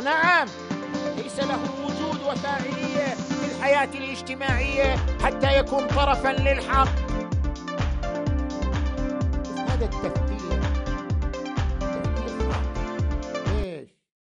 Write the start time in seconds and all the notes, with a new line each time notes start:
Already playing: F2 F3 D4 A4 C5 C6, riser
0.12 C5, closed hi-hat, tambourine
0.23 D4, kick, snare, closed hi-hat, tambourine
0.35 closed hi-hat
0.47 open hi-hat, tambourine
0.59 closed hi-hat, tambourine
0.71 G3 C4 D4 C5 D5, kick, snare, closed hi-hat, tambourine
0.83 C5, closed hi-hat
0.94 D4, snare, open hi-hat, tambourine
1.06 D5, closed hi-hat, tambourine
1.18 kick, snare, closed hi-hat, tambourine
1.30 closed hi-hat
1.41 G3 C4 D4 C5 D5, snare, open hi-hat, tambourine
1.54 closed hi-hat, tambourine
1.65 C5, kick, snare, closed hi-hat, tambourine
1.77 closed hi-hat
1.89 D4, snare, open hi-hat, tambourine
2.01 D5, closed hi-hat, tambourine
2.12 D4, kick, snare, closed hi-hat, tambourine
2.24 closed hi-hat
2.36 snare, open hi-hat, tambourine
2.48 closed hi-hat, tambourine
2.59 G3 C4 D4 C5 D5, kick, snare, closed hi-hat
2.72 C5, snare, closed hi-hat
2.83 D4, snare, open hi-hat, tambourine
2.95 D5, snare, closed hi-hat, tambourine
3.06 kick, snare, closed hi-hat, tambourine
3.19 snare, closed hi-hat
3.30 G3 C4 D4 C5 D5, snare, open hi-hat, tambourine
3.43 snare, closed hi-hat, tambourine
3.54 swell
4.48 F1 F3 A3 C4 D4 F4 A4 C5 D5, kick, closed hi-hat, crash, impact
4.61 closed hi-hat
4.72 open hi-hat
4.84 C2 A4, closed hi-hat
4.96 D4, kick, clap, closed hi-hat
5.08 C5, closed hi-hat
5.19 F1 A3 D4 F4 C5 D5, open hi-hat
5.32 closed hi-hat
5.43 kick, closed hi-hat
5.55 F1 D4, closed hi-hat
5.67 open hi-hat
5.79 D5, closed hi-hat
5.90 F1 D4, kick, clap, closed hi-hat
6.02 closed hi-hat
6.14 F5, open hi-hat
6.26 D4, closed hi-hat
6.38 F1 A3 D4 F4 C5 D5, kick, closed hi-hat
6.50 closed hi-hat
6.61 open hi-hat
6.73 C2 A4, closed hi-hat
6.85 D4, kick, clap, closed hi-hat
6.97 C5, closed hi-hat
7.08 F1 A3 D4 F4 C5 D5, open hi-hat
7.20 closed hi-hat
7.32 kick, closed hi-hat
7.44 F1 D4, closed hi-hat
7.56 open hi-hat
7.68 D5, closed hi-hat
7.79 F1 D4, kick, clap, closed hi-hat
7.91 closed hi-hat
8.03 A3 D4 F4 C5 D5 F5, open hi-hat
8.15 D4, closed hi-hat
8.26 F1 G3 C4 D4 G4 C5 D5, kick, closed hi-hat
8.39 closed hi-hat
8.50 open hi-hat
8.62 C2 C5, closed hi-hat
8.74 D4, kick, clap, closed hi-hat
8.86 D5, closed hi-hat
8.97 F1 G3 C4 D4 C5 D5, open hi-hat
9.09 closed hi-hat
9.21 kick, closed hi-hat
9.33 F1 D4, closed hi-hat
9.45 open hi-hat
9.57 G5, closed hi-hat
9.68 F1 D4, kick, clap, closed hi-hat
9.80 closed hi-hat
9.92 C6, open hi-hat
10.04 D4, closed hi-hat
10.15 F1 G3 C4 D4 C5 D5, kick, closed hi-hat
10.28 closed hi-hat
10.39 open hi-hat
10.51 C2 C5, closed hi-hat
10.63 D4, kick, clap, closed hi-hat
10.75 D5, closed hi-hat
10.86 F1 G3 C4 D4 C5 D5, open hi-hat
10.98 closed hi-hat
11.10 kick, closed hi-hat
11.22 F1 D4, closed hi-hat
11.34 C5, open hi-hat
11.46 G5, closed hi-hat
11.57 F1 G4, kick, clap, closed hi-hat
11.69 closed hi-hat
11.81 G3 C4 D4 C5 D5, open hi-hat
11.93 closed hi-hat
12.04 F1 F3 A3 C4 D4 F4 A4 C5 D5, kick, closed hi-hat
12.16 C5, closed hi-hat
12.28 open hi-hat, ride
12.40 C2 A4, closed hi-hat
12.52 D4, kick, clap, closed hi-hat
12.64 closed hi-hat
12.75 F1 A3 D4 F4 C5 D5, open hi-hat, ride
12.87 closed hi-hat
12.99 kick, closed hi-hat
13.11 F1 D4, closed hi-hat
13.23 open hi-hat, ride
13.35 D5, closed hi-hat
13.46 F1 D4, kick, clap, closed hi-hat
13.58 closed hi-hat